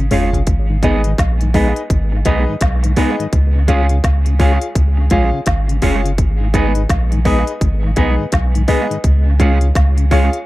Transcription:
0.11 sub bass F#1, tonewheel organ G#3 C#4 F4, clean electric guitar G#3 C#4 F4 G#4, upright piano F4 G#4 C#5 F5, mid tom, open hi-hat
0.33 tonewheel organ C#3, closed hi-hat, floor tom
0.47 sub bass G#1, kick, closed hi-hat
0.69 tonewheel organ G#2 D#3
0.83 clean electric guitar G#3 B3 D#4 G#4, tonewheel organ G#3 B3 D#4, upright piano D#4 G#4 B4 D#5, kick, closed hi-hat
1.04 tonewheel organ G#2 D#3, closed hi-hat
1.18 sub bass A#1, kick, snare, closed hi-hat
1.41 tonewheel organ G#2 D#3, closed hi-hat
1.54 clean electric guitar G#3 B3 D#4 G#4, tonewheel organ G#3 B3 D#4, upright piano D#4 G#4 B4 D#5, kick, open hi-hat
1.76 closed hi-hat
1.90 sub bass G#1, kick, closed hi-hat
2.12 tonewheel organ G#2 D#3, muted clean electric guitar stroke
2.25 sub bass B1, clean electric guitar G#3 B3 D#4 G#4, tonewheel organ G#3 B3 D#4, upright piano D#4 G#4 B4 D#5, kick, closed hi-hat
2.49 tonewheel organ G#2 D#3
2.61 sub bass B1, kick, snare, closed hi-hat
2.83 tonewheel organ G#2 D#3, muted clean electric guitar stroke, closed hi-hat
2.96 clean electric guitar G#3 B3 D#4 G#4, tonewheel organ G#3 B3 D#4, upright piano D#4 G#4 B4 D#5, kick, open hi-hat
3.19 tonewheel organ G#2 D#3, closed hi-hat
3.33 sub bass C#2, kick, closed hi-hat
3.56 tonewheel organ C#3
3.68 clean electric guitar G#3 C#4 F4 G#4, tonewheel organ G#3 C#4 F4, upright piano F4 G#4 C#5 F5, kick, closed hi-hat
3.89 tonewheel organ C#3, closed hi-hat
4.04 sub bass C#2, kick, snare, closed hi-hat
4.26 tonewheel organ C#3, closed hi-hat
4.39 clean electric guitar G#3 C#4 F4 G#4, tonewheel organ G#3 C#4 F4, upright piano F4 G#4 C#5 F5, kick, open hi-hat
4.62 closed hi-hat
4.75 sub bass C#2, kick, closed hi-hat
4.97 tonewheel organ C#3, muted clean electric guitar stroke
5.10 sub bass A#1, tonewheel organ G#3 C#4 F4, clean electric guitar G#3 C#4 F4 G#4, upright piano F4 G#4 C#5 F5, kick, closed hi-hat
5.32 tonewheel organ C#3
5.46 sub bass G#1, kick, snare, closed hi-hat
5.68 tonewheel organ C#3, closed hi-hat
5.82 sub bass F#1, clean electric guitar G#3 C#4 F4 G#4, tonewheel organ G#3 C#4 F4, upright piano F4 G#4 C#5 F5, kick, open hi-hat
6.05 tonewheel organ C#3, closed hi-hat
6.18 sub bass G#1, kick, closed hi-hat
6.40 tonewheel organ G#2 D#3
6.54 clean electric guitar G#3 B3 D#4 G#4, tonewheel organ G#3 B3 D#4, upright piano D#4 G#4 B4 D#5, kick, closed hi-hat
6.75 tonewheel organ G#2 D#3, closed hi-hat
6.89 sub bass A#1, kick, snare, closed hi-hat
7.12 tonewheel organ G#2 D#3, closed hi-hat
7.25 clean electric guitar G#3 B3 D#4 G#4, tonewheel organ G#3 B3 D#4, upright piano D#4 G#4 B4 D#5, kick, open hi-hat
7.47 closed hi-hat
7.61 sub bass G#1, kick, closed hi-hat
7.83 tonewheel organ G#2 D#3, muted clean electric guitar stroke
7.96 sub bass B1, tonewheel organ G#3 B3 D#4, clean electric guitar G#3 B3 D#4 G#4, upright piano D#4 G#4 B4 D#5, kick, closed hi-hat
8.19 tonewheel organ G#2 D#3
8.32 sub bass B1, kick, snare, closed hi-hat
8.55 tonewheel organ G#2 D#3, closed hi-hat
8.68 tonewheel organ G#3 B3 D#4, clean electric guitar G#3 B3 D#4 G#4, upright piano D#4 G#4 B4 D#5, kick, open hi-hat
8.90 tonewheel organ G#2 D#3, closed hi-hat
9.04 sub bass C#2, kick, closed hi-hat
9.26 tonewheel organ C#3
9.39 tonewheel organ G#3 C#4 F4, clean electric guitar G#3 C#4 F4 G#4, upright piano F4 G#4 C#5 F5, kick, closed hi-hat
9.61 tonewheel organ C#3, closed hi-hat
9.75 sub bass C#2, kick, snare, closed hi-hat
9.97 tonewheel organ C#3, closed hi-hat
10.10 tonewheel organ G#3 C#4 F4, clean electric guitar G#3 C#4 F4 G#4, upright piano F4 G#4 C#5 F5, kick, snare, open hi-hat
10.33 closed hi-hat

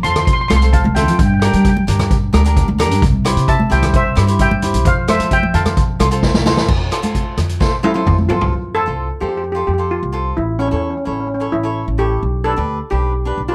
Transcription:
0.03 upright bass F2, cavaquinho F4 A4 C5, steel pan A5 C6, closed hi-hat, low conga
0.11 steel pan C6
0.16 steel pan C6, cross-stick, closed hi-hat, low conga
0.25 steel pan C6, kick, closed hi-hat
0.33 steel pan C6
0.41 steel pan C6
0.48 upright bass C2, cavaquinho F4 A4 C5, steel pan C6, cross-stick, closed hi-hat, high conga
0.56 steel pan C6
0.62 cavaquinho F4 A4 C5, closed hi-hat
0.73 steel pan F5 A5, kick, closed hi-hat
0.84 upright bass C2, high conga
0.95 cavaquinho F4 A4 C5, steel pan E5 G5, closed hi-hat, low conga
1.02 steel pan G5
1.08 upright bass F2, steel pan G5, closed hi-hat
1.19 upright bass G2, steel pan G5, kick, closed hi-hat
1.26 steel pan G5
1.34 steel pan G5
1.40 cavaquinho D4 G4 A#4, steel pan G5, cross-stick, closed hi-hat
1.47 steel pan G5
1.53 upright bass G3, steel pan G5, closed hi-hat
1.61 steel pan G5, kick, closed hi-hat
1.69 steel pan G5
1.77 high conga
1.87 upright bass G2, cavaquinho D4 G4 A#4, closed hi-hat, low conga
1.99 cross-stick, closed hi-hat, low conga
2.11 kick, closed hi-hat
2.33 upright bass D2, cavaquinho D4 G4 A#4, cross-stick, closed hi-hat, high conga
2.45 cavaquinho D4 G4 A#4, closed hi-hat
2.57 kick, closed hi-hat
2.68 upright bass D2, high conga
2.78 cavaquinho D4 G4 A#4, cross-stick, closed hi-hat, low conga
2.91 upright bass G2, closed hi-hat
3.02 upright bass C2, kick, closed hi-hat
3.25 cavaquinho E4 G4 C5, cross-stick, closed hi-hat
3.37 upright bass C3, closed hi-hat
3.48 steel pan E5 A5, kick, closed hi-hat
3.60 high conga
3.70 upright bass C2, cavaquinho E4 G4 C5, steel pan E5 G5, closed hi-hat, low conga
3.83 cross-stick, closed hi-hat, low conga
3.94 steel pan C5 E5, kick, closed hi-hat
4.15 upright bass G2, cavaquinho E4 G4 C5, cross-stick, closed hi-hat
4.27 cavaquinho E4 G4 C5, closed hi-hat
4.39 steel pan E5 G5, kick, closed hi-hat
4.51 upright bass G2, high conga
4.62 cavaquinho E4 G4 C5, closed hi-hat, low conga
4.74 upright bass C2, closed hi-hat
4.85 upright bass F2, steel pan C5 F5, kick, closed hi-hat
5.08 cavaquinho F4 A4 C5, steel pan C5 E5, cross-stick, closed hi-hat, high conga
5.20 upright bass F3, closed hi-hat
5.31 steel pan E5 G5, kick, closed hi-hat
5.43 high conga
5.54 upright bass F2, cavaquinho F4 A4 C5, steel pan F5 A5, closed hi-hat, low conga
5.65 cross-stick, closed hi-hat, high conga, low conga
5.77 kick, closed hi-hat
6.00 upright bass C2, cavaquinho F4 A4 C5, cross-stick, closed hi-hat, high conga
6.11 cavaquinho F4 A4 C5, closed hi-hat
6.23 kick, snare
6.34 upright bass C2, snare, high conga
6.46 cavaquinho F4 A4 C5, snare, low conga
6.57 upright bass F2, snare
6.68 upright bass F2, kick, crash
6.91 cavaquinho F4 A4 C5, cross-stick, closed hi-hat
7.02 cavaquinho F4 A4 C5, closed hi-hat, high conga
7.15 kick, closed hi-hat
7.37 upright bass F2, cross-stick, closed hi-hat, low conga
7.49 closed hi-hat
7.60 cavaquinho F4 A4 C5, kick, snare
7.83 steel pan E4, cavaquinho F4 A4 C5, high tom, high conga
7.94 cavaquinho F4 A4 C5, high tom
8.07 upright bass F2, kick, mid tom
8.18 high conga
8.29 upright bass F3, steel pan F4, cavaquinho F4 A4 C5, floor tom, high conga, low conga
8.41 upright bass C2, floor tom
8.53 upright bass F2
8.75 cavaquinho F4 A4 C5, steel pan A4
8.86 upright bass C2, cavaquinho F4 A4 C5
9.20 upright bass F2, cavaquinho F4 A4 C5, steel pan G4
9.29 steel pan G4
9.38 steel pan G4
9.44 steel pan G4
9.52 cavaquinho F4 A4, steel pan G4
9.56 steel pan G4, cavaquinho C5
9.67 upright bass F2, steel pan G4
9.74 steel pan G4
9.78 cavaquinho F4 A4 C5
9.91 steel pan F4
10.03 upright bass C2
10.12 cavaquinho F4 A4 C5
10.37 upright bass A1, steel pan E4
10.59 steel pan C#4, cavaquinho E4 A4 C#5
10.68 steel pan C#4, cavaquinho E4 A4
10.72 upright bass E2, steel pan C#4, cavaquinho C#5
10.83 steel pan C#4
10.90 steel pan C#4
10.97 steel pan C#4
11.05 upright bass A1, steel pan C#4, cavaquinho E4 A4 C#5
11.13 steel pan C#4
11.20 steel pan C#4
11.27 steel pan C#4
11.34 steel pan C#4
11.40 cavaquinho E4 A4 C#5
11.52 upright bass A1, steel pan E4
11.63 cavaquinho E4 A4 C#5
11.88 upright bass A1
11.98 cavaquinho E4 A4 C#5, steel pan G4
12.23 upright bass B1
12.44 cavaquinho D4 G4 B4, steel pan A4
12.56 upright bass D2, cavaquinho D4 G4 B4
12.90 upright bass B1, cavaquinho D4 G4 B4, steel pan G4
13.25 cavaquinho D4 G4 B4
13.38 upright bass B1
13.48 cavaquinho D4 G4 B4, steel pan F4

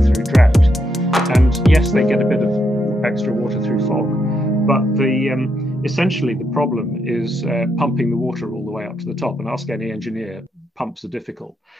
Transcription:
Already playing: 808-style bass C#2, ambient pad C#3 F3 A#3 F4, tine electric piano A#3 A#4 C#5 F5
0.15 closed hi-hat
0.26 closed hi-hat
0.35 kick, closed hi-hat
0.55 kick, closed hi-hat
0.75 closed hi-hat
0.95 closed hi-hat
1.15 clap, closed hi-hat
1.26 closed hi-hat
1.35 kick, closed hi-hat
1.55 closed hi-hat
1.66 kick
1.75 closed hi-hat
1.86 closed hi-hat
1.93 ambient pad C3 D#3 G#3 D#4, tine electric piano G#3 G#4 C5
1.97 tine electric piano D#5
5.15 ambient pad C#3 F3 A#3 F4

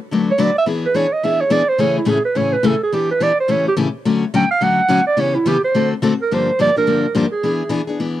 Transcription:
0.11 steel-string acoustic guitar D3 F#3 A3 D4 F#4 B4
0.31 clarinet C#5
0.38 steel-string acoustic guitar D3 F#3 A3 D4 F#4 B4, clarinet D5
0.58 clarinet E5
0.66 steel-string acoustic guitar E3 B3 D4 G#4
0.86 clarinet B4
0.94 steel-string acoustic guitar E3 B3 D4 G#4, clarinet C#5
1.13 clarinet D#5
1.23 steel-string acoustic guitar E3 B3 D4 G#4, clarinet E5
1.40 clarinet C#5
1.50 steel-string acoustic guitar E3 B3 D4 G#4, clarinet D5
1.69 clarinet C5
1.78 steel-string acoustic guitar A2 C#3 E3 A3 C#4 G#4, clarinet C#5
1.98 clarinet E4
2.05 steel-string acoustic guitar A2 C#3 E3 A3 C#4 G#4, clarinet G#4
2.25 clarinet B4
2.35 steel-string acoustic guitar A2 C#3 E3 A3 C#4 G#4, clarinet C#5
2.53 clarinet B4
2.63 steel-string acoustic guitar A2 C#3 E3 A3 C#4 G#4, clarinet A4
2.83 clarinet G#4
2.93 steel-string acoustic guitar E3 B3 D4 G4, clarinet G4
3.11 clarinet B4
3.20 steel-string acoustic guitar E3 B3 D4 G4, clarinet D5
3.40 clarinet C5
3.48 steel-string acoustic guitar A2 C#3 E3 A3 C#4 G4, clarinet C#5
3.68 clarinet G4
3.77 steel-string acoustic guitar A2 C#3 E3 A3 C#4 G4
4.05 steel-string acoustic guitar D3 F#3 A3 C#4 F#4
4.34 steel-string acoustic guitar D3 F#3 A3 C#4 F#4, clarinet G5
4.51 clarinet F5
4.61 steel-string acoustic guitar D3 F#3 A3 C#4 F#4, clarinet F#5
4.89 steel-string acoustic guitar D3 F#3 A3 C#4 F#4
5.07 clarinet D5
5.17 steel-string acoustic guitar C#3 E3 B3 C#4 G4, clarinet C#5
5.35 clarinet E4
5.46 steel-string acoustic guitar C#3 E3 B3 C#4 G4, clarinet G4
5.64 clarinet C5
5.74 steel-string acoustic guitar D3 A3 C4 F#4 A4
6.02 steel-string acoustic guitar D3 A3 C4 F#4 A4
6.22 clarinet A#4
6.31 steel-string acoustic guitar G2 D3 F3 A#3 D4 G4, clarinet C5
6.59 steel-string acoustic guitar G2 D3 F3 A#3 D4 G4, clarinet D5
6.76 steel-string acoustic guitar F3 A#3 D4 G4, clarinet A#4
6.87 steel-string acoustic guitar G2 D3 F3 A#3 D4 G4
7.15 steel-string acoustic guitar G2 D3 F3 A#3 D4 G4
7.32 clarinet G#4
7.43 steel-string acoustic guitar E3 B3 D4 G#4
7.69 steel-string acoustic guitar E3 B3 D4 G#4
7.87 steel-string acoustic guitar B3 D4 G#4
8.00 steel-string acoustic guitar E3 B3 D4 G#4

